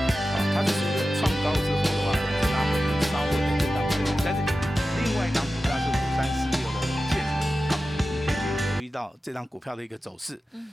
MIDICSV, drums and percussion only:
0, 0, Header, 1, 2, 480
1, 0, Start_track
1, 0, Tempo, 585938
1, 78, Time_signature, 4, 2, 24, 8
1, 7211, End_track
2, 0, Start_track
2, 0, Title_t, "Drums"
2, 72, Note_on_c, 9, 36, 109
2, 75, Note_on_c, 9, 49, 64
2, 77, Note_on_c, 9, 82, 95
2, 154, Note_off_c, 9, 36, 0
2, 157, Note_off_c, 9, 49, 0
2, 159, Note_off_c, 9, 82, 0
2, 201, Note_on_c, 9, 82, 30
2, 283, Note_off_c, 9, 82, 0
2, 321, Note_on_c, 9, 82, 90
2, 403, Note_off_c, 9, 82, 0
2, 440, Note_on_c, 9, 82, 28
2, 522, Note_off_c, 9, 82, 0
2, 546, Note_on_c, 9, 49, 65
2, 552, Note_on_c, 9, 38, 109
2, 557, Note_on_c, 9, 82, 111
2, 628, Note_off_c, 9, 49, 0
2, 634, Note_off_c, 9, 38, 0
2, 639, Note_off_c, 9, 82, 0
2, 682, Note_on_c, 9, 82, 31
2, 764, Note_off_c, 9, 82, 0
2, 794, Note_on_c, 9, 38, 36
2, 797, Note_on_c, 9, 82, 77
2, 876, Note_off_c, 9, 38, 0
2, 879, Note_off_c, 9, 82, 0
2, 1030, Note_on_c, 9, 49, 53
2, 1031, Note_on_c, 9, 36, 105
2, 1038, Note_on_c, 9, 82, 118
2, 1112, Note_off_c, 9, 49, 0
2, 1113, Note_off_c, 9, 36, 0
2, 1120, Note_off_c, 9, 82, 0
2, 1269, Note_on_c, 9, 36, 89
2, 1280, Note_on_c, 9, 82, 87
2, 1351, Note_off_c, 9, 36, 0
2, 1362, Note_off_c, 9, 82, 0
2, 1506, Note_on_c, 9, 49, 64
2, 1512, Note_on_c, 9, 38, 109
2, 1518, Note_on_c, 9, 82, 98
2, 1588, Note_off_c, 9, 49, 0
2, 1594, Note_off_c, 9, 38, 0
2, 1600, Note_off_c, 9, 82, 0
2, 1640, Note_on_c, 9, 82, 29
2, 1722, Note_off_c, 9, 82, 0
2, 1748, Note_on_c, 9, 36, 88
2, 1760, Note_on_c, 9, 82, 98
2, 1830, Note_off_c, 9, 36, 0
2, 1842, Note_off_c, 9, 82, 0
2, 1988, Note_on_c, 9, 36, 102
2, 1988, Note_on_c, 9, 49, 54
2, 1997, Note_on_c, 9, 82, 112
2, 2070, Note_off_c, 9, 36, 0
2, 2070, Note_off_c, 9, 49, 0
2, 2079, Note_off_c, 9, 82, 0
2, 2123, Note_on_c, 9, 82, 30
2, 2205, Note_off_c, 9, 82, 0
2, 2239, Note_on_c, 9, 82, 89
2, 2321, Note_off_c, 9, 82, 0
2, 2360, Note_on_c, 9, 82, 30
2, 2442, Note_off_c, 9, 82, 0
2, 2467, Note_on_c, 9, 49, 56
2, 2473, Note_on_c, 9, 38, 106
2, 2481, Note_on_c, 9, 82, 119
2, 2549, Note_off_c, 9, 49, 0
2, 2554, Note_off_c, 9, 38, 0
2, 2563, Note_off_c, 9, 82, 0
2, 2605, Note_on_c, 9, 82, 30
2, 2687, Note_off_c, 9, 82, 0
2, 2712, Note_on_c, 9, 38, 36
2, 2719, Note_on_c, 9, 82, 78
2, 2794, Note_off_c, 9, 38, 0
2, 2801, Note_off_c, 9, 82, 0
2, 2843, Note_on_c, 9, 82, 30
2, 2925, Note_off_c, 9, 82, 0
2, 2948, Note_on_c, 9, 36, 107
2, 2948, Note_on_c, 9, 48, 55
2, 2961, Note_on_c, 9, 82, 110
2, 3029, Note_off_c, 9, 48, 0
2, 3030, Note_off_c, 9, 36, 0
2, 3043, Note_off_c, 9, 82, 0
2, 3078, Note_on_c, 9, 82, 32
2, 3160, Note_off_c, 9, 82, 0
2, 3194, Note_on_c, 9, 82, 83
2, 3197, Note_on_c, 9, 38, 73
2, 3276, Note_off_c, 9, 82, 0
2, 3279, Note_off_c, 9, 38, 0
2, 3313, Note_on_c, 9, 82, 31
2, 3319, Note_on_c, 9, 38, 73
2, 3395, Note_off_c, 9, 82, 0
2, 3401, Note_off_c, 9, 38, 0
2, 3429, Note_on_c, 9, 36, 94
2, 3435, Note_on_c, 9, 82, 102
2, 3511, Note_off_c, 9, 36, 0
2, 3517, Note_off_c, 9, 82, 0
2, 3555, Note_on_c, 9, 82, 32
2, 3637, Note_off_c, 9, 82, 0
2, 3669, Note_on_c, 9, 43, 100
2, 3675, Note_on_c, 9, 82, 88
2, 3751, Note_off_c, 9, 43, 0
2, 3756, Note_off_c, 9, 82, 0
2, 3786, Note_on_c, 9, 43, 103
2, 3795, Note_on_c, 9, 82, 26
2, 3868, Note_off_c, 9, 43, 0
2, 3877, Note_off_c, 9, 82, 0
2, 3905, Note_on_c, 9, 36, 99
2, 3905, Note_on_c, 9, 57, 93
2, 3987, Note_off_c, 9, 36, 0
2, 3987, Note_off_c, 9, 57, 0
2, 4137, Note_on_c, 9, 51, 72
2, 4219, Note_off_c, 9, 51, 0
2, 4376, Note_on_c, 9, 51, 86
2, 4382, Note_on_c, 9, 38, 101
2, 4458, Note_off_c, 9, 51, 0
2, 4464, Note_off_c, 9, 38, 0
2, 4620, Note_on_c, 9, 51, 76
2, 4622, Note_on_c, 9, 36, 89
2, 4702, Note_off_c, 9, 51, 0
2, 4704, Note_off_c, 9, 36, 0
2, 4860, Note_on_c, 9, 51, 76
2, 4863, Note_on_c, 9, 36, 100
2, 4942, Note_off_c, 9, 51, 0
2, 4945, Note_off_c, 9, 36, 0
2, 5100, Note_on_c, 9, 51, 63
2, 5182, Note_off_c, 9, 51, 0
2, 5342, Note_on_c, 9, 51, 86
2, 5348, Note_on_c, 9, 38, 106
2, 5424, Note_off_c, 9, 51, 0
2, 5430, Note_off_c, 9, 38, 0
2, 5584, Note_on_c, 9, 51, 69
2, 5666, Note_off_c, 9, 51, 0
2, 5828, Note_on_c, 9, 36, 104
2, 5829, Note_on_c, 9, 51, 77
2, 5910, Note_off_c, 9, 36, 0
2, 5911, Note_off_c, 9, 51, 0
2, 5957, Note_on_c, 9, 38, 32
2, 6039, Note_off_c, 9, 38, 0
2, 6071, Note_on_c, 9, 51, 64
2, 6153, Note_off_c, 9, 51, 0
2, 6308, Note_on_c, 9, 51, 82
2, 6313, Note_on_c, 9, 38, 107
2, 6389, Note_off_c, 9, 51, 0
2, 6395, Note_off_c, 9, 38, 0
2, 6548, Note_on_c, 9, 51, 61
2, 6549, Note_on_c, 9, 36, 88
2, 6630, Note_off_c, 9, 51, 0
2, 6631, Note_off_c, 9, 36, 0
2, 6789, Note_on_c, 9, 51, 74
2, 6790, Note_on_c, 9, 36, 98
2, 6871, Note_off_c, 9, 51, 0
2, 6872, Note_off_c, 9, 36, 0
2, 7030, Note_on_c, 9, 51, 64
2, 7112, Note_off_c, 9, 51, 0
2, 7211, End_track
0, 0, End_of_file